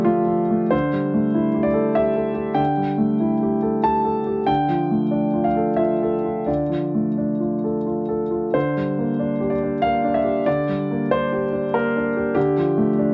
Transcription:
grand piano
Already playing: D3 F3 A3 D4 G4 A4
0.05 A3 F4
0.27 F3
0.51 A3
0.71 D3 C5
0.93 G3
1.14 A3
1.34 E4
1.54 G4
1.63 D5
1.74 A4
1.95 G4 E5
2.16 A4
2.34 G4
2.54 D3 G5
2.77 G3
2.98 A3
3.20 E4
3.42 G4
3.62 A4
3.84 G4 A5
4.05 A4
4.27 G4
4.47 D3 G5
4.69 F3
4.91 A3
5.11 D4
5.34 F4
5.44 F5
5.57 A4
5.77 F4 E5
6.03 A4
6.24 F4
6.46 D3 D5
6.70 F3
6.95 A3
7.18 D4
7.40 F4
7.64 A4
7.87 F4
8.09 A4
8.31 F4
8.54 D3 C5
8.77 G3
8.98 A#3
9.19 D4
9.40 G4
9.50 D5
9.63 D4
9.82 A#3 F5
10.04 D4
10.14 E5
10.25 G4
10.46 D3 D5
10.69 G3
10.91 A#3
11.11 D4 C5
11.32 G4
11.53 D4
11.74 A#3 A#4
11.97 D4
12.17 G4
12.35 D3 G4
12.57 F3
12.78 A3
12.99 D4

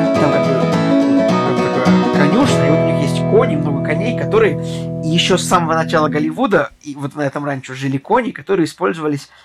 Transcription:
steel-string acoustic guitar
0.04 A3 C#4 E4
0.14 E2 B2 E3 G#3 B3 E4
0.32 E3 G#3 B3 E4
0.43 E3 G#3 B3 E4
0.60 E3 G#3 B3 E4
0.72 A2 E3 A3 C#4 E4
0.89 A3 C#4 E4
1.00 E3 A3 C#4 E4
1.17 A3 C#4 E4
1.28 B2 F#3 B3 D#4 F#4
1.46 B3 D#4 F#4
1.56 F#3 B3 D#4 F#4
1.73 B3 D#4 F#4
1.85 B2 F#3 B3 D#4 F#4
2.03 B3 D#4 F#4
2.13 F#3 B3 D#4 F#4
2.32 B3 D#4 F#4
2.40 E2 B2
2.45 E3 G#3 B3
2.51 E4

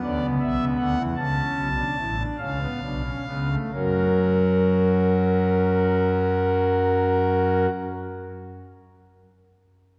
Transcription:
pipe organ
Already playing: B3
0.03 D2 D3 D5
0.22 C#2 C#3
0.41 B1 B2 E5
0.60 C#2 C#3
0.78 D2 D3 F#5
0.98 E2 E3
1.17 C#2 C#3 C#4 A5
1.57 B1 B2
1.77 D4
1.98 A1 A2 E4
2.18 D4
2.39 C#2 C#3 C#4 F5
2.61 B3
2.82 B1 B2 D4
3.04 C#4
3.27 C#2 C#3 B3
3.50 A3
3.73 F#2 F#3 C#4 F#4 A#4

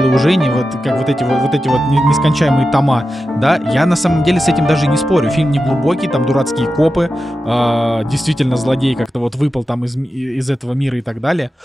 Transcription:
grand piano
Already playing: A3 C#4 G4 D5
0.12 A3 C#4 G4 C#5
0.40 D5
0.52 A2
0.88 A3 C#4 G4 E5
1.18 F5
1.29 A3 C#4 G4 G5
1.68 D2 A5
1.97 A#5
2.07 A3 D4 A4 C6
2.48 A3 D4 A4 F5
2.90 A2
3.28 A3 D4 A4
3.66 A3 D4 A4 E5
4.07 F1 F5
4.36 G5
4.46 A3 D4 A4 F5
4.65 D5
4.87 A3 D4 A4 C5
5.16 D5
5.26 G1 E5
5.57 F5
5.67 A#3 D4 G4 E5
5.99 D5
6.10 A#3 D4 G4 C5
6.47 A#4
6.58 A1 A#4
7.10 A3 D4 F4
7.58 A3 D4 F4 A4
8.05 A1
8.50 A3 C#4 E4
8.96 A3 C#4 E4

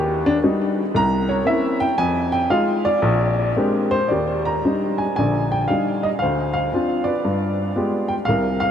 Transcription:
upright piano
Already playing: D#2 G4
0.26 D4
0.44 G3 D4 D#4
0.95 C2 A#5
1.29 C#5
1.45 A#3 C4 C#4 E4 E5
1.80 G5
1.98 F2 G#5
2.32 G5
2.50 G#3 D#4 F4 F5
2.85 D5
3.02 A#1
3.56 G#3 A#3 C4 D4 G4
3.91 C5
4.08 D#2 G4 D5
4.45 A#5
4.65 G3 D4 D#4
4.98 G#5
5.16 A#1 D3 D5 G#5
5.52 G5
5.68 G3 D4 D#4 F5
6.03 D#5
6.19 C5 F5
6.23 D2
6.54 F5
6.73 C4 D4 F4
7.04 B4 D5
7.25 G2
7.76 G#3 B3 F4 G4
8.08 G5
8.25 C2 C3 A#4 F5
8.60 F5

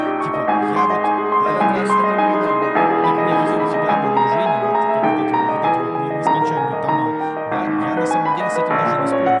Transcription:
grand piano
Already playing: A#1 A#2 D#4 G4 D#5 G5 C#6
0.06 G4
0.20 C#6
0.34 D#5
0.47 G#1 G#2 G#5
0.62 G#4
0.76 C6
0.90 D#5
1.04 D#4 G#5
1.18 G#4
1.32 C6
1.46 D#5
1.60 C2 G#5
1.76 G#4
1.90 C6
2.04 D#5
2.18 D#4 G#5
2.34 G#4
2.47 C6
2.62 D#5
2.75 E1 E2 G#5
2.90 G#4
3.04 B5
3.18 D#5
3.32 D#4 G#5
3.46 G#4
3.60 B5
3.74 D#5
3.89 C#2 G#5
4.03 G#4
4.17 A#5
4.32 E5
4.46 G#5
4.61 G#4
4.75 A#5
4.89 E5
5.03 D#1 D#2 G5
5.18 G4
5.34 A#5
5.49 D#5
5.64 E2 G#5
5.79 G#4
5.95 G#5
6.10 D#5
6.26 D#1 D#2 A#5
6.42 A#4
6.57 G#5
6.73 D#5
6.88 D#2 A#5
7.06 A#4
7.20 G5
7.36 D#5
7.51 G#1
7.67 D#2
7.82 D#4
7.97 B4
8.11 G#5
8.25 B5
8.40 D#5
8.55 B4
8.70 A#1
8.84 A#2
8.99 C#4
9.12 C#5
9.26 F#5

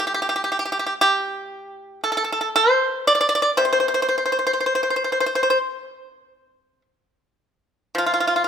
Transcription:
pipa
Already playing: A2
0.07 G4
0.14 G4
0.22 G4
0.29 G4
0.36 G4
0.44 G4
0.52 G4
0.59 G4
0.65 G4
0.72 G4
0.79 G4
0.86 G4
1.01 G4
2.04 A4
2.12 A4
2.17 A4
2.24 A4
2.32 A4
2.41 A4
2.56 C5
3.07 D5
3.15 D5
3.21 D5
3.29 D5
3.35 D5
3.42 D5
3.57 C3 C5
3.65 C5
3.73 C5
3.80 C5
3.88 C5
3.94 C5
4.02 C5
4.09 C5
4.18 C5
4.26 C5
4.32 C5
4.39 C5
4.47 C5
4.53 C5
4.60 C5
4.66 C5
4.75 C5
4.83 C5
4.90 C5
4.96 C5
5.04 C5
5.12 C5
5.20 C5
5.26 C5
5.35 C5
5.43 C5
5.50 C5
7.95 F3 F4
8.06 F4
8.14 F4
8.20 F4
8.27 F4
8.36 F4
8.44 F4

